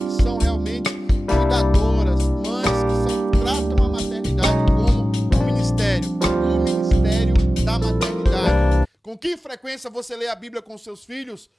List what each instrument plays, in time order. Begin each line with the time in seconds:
Already playing: tine electric piano G3 C4 D4 F4
0.19 kick, closed hi-hat
0.40 upright bass D2, closed hi-hat
0.66 closed hi-hat
0.85 cross-stick, closed hi-hat
1.09 kick, closed hi-hat
1.28 upright bass C2, tine electric piano G3 A#3 D4 E4, cross-stick, closed hi-hat
1.55 closed hi-hat
1.74 kick, closed hi-hat
2.20 closed hi-hat
2.44 closed hi-hat
2.63 upright bass A#1, tine electric piano G3 A#3 D4 G4, cross-stick, closed hi-hat
2.89 closed hi-hat
3.09 closed hi-hat
3.33 upright bass D2, kick, closed hi-hat
3.54 closed hi-hat
3.78 kick
3.98 muted upright bass stroke, closed hi-hat
4.24 upright bass C2, closed hi-hat
4.42 upright bass B1, tine electric piano F#3 G#3 C#4 D#4, cross-stick, closed hi-hat
4.68 kick
4.87 upright bass A1, kick, cross-stick, closed hi-hat
5.14 closed hi-hat
5.31 upright bass A#1, tine electric piano F3 G3 C4 C#4, kick, closed hi-hat
5.40 tine electric piano D4
5.59 closed hi-hat
5.78 closed hi-hat
6.02 closed hi-hat
6.21 upright bass D2, tine electric piano F3 G3 C4 F4, cross-stick, closed hi-hat
6.67 closed hi-hat
6.91 upright bass C2, kick, closed hi-hat
7.12 closed hi-hat
7.36 kick, cross-stick
7.56 upright bass A#1, closed hi-hat
7.82 tine electric piano E4 A4, closed hi-hat
8.01 tine electric piano F4 A#4, cross-stick, closed hi-hat
8.26 tine electric piano G4 C5, kick, closed hi-hat
8.43 tine electric piano E3 G3 A#3 D4, open hi-hat
8.47 upright bass C2, cross-stick
8.71 closed hi-hat